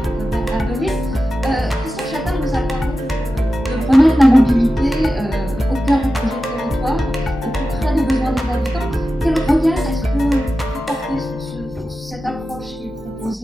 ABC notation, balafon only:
X:1
M:4/4
L:1/16
Q:"Swing 16ths" 1/4=108
K:Dm
V:1 name="Balafon"
[FA] z [FA] [Ac] z2 [Bd] z [Ae] z [Ac] z [Ad] z [Ac] [Bd] | z [Ac] [FA] z2 [Ac] [Bd] z [ce] z [Ac] [Bd] z [Ac] z [EG] | [FA] z [FA] [Ac] z2 [Bd] z [Ae] z [Ac] z [Ad] z [Ac] [Bd] | z [Ac] [FA] z2 [Ac] [Bd] z [ce] z [Ac] [Bd] z [Ac] z [EG] |
[FA] z [FA] [Ac] z2 [Bd] z [Ae] z [Ac] z [Ad] z [Ac] [Bd] | z16 |]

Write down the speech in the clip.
Fontainebleau Val de Ville. Euh, Christian Chatin vous a parlé de, de, de remettre la mobilité au cœur du projet de territoire, au plus près des besoins des habitants. Quel regard est-ce que vous portez sur, ce, sur cette approche qu'il propose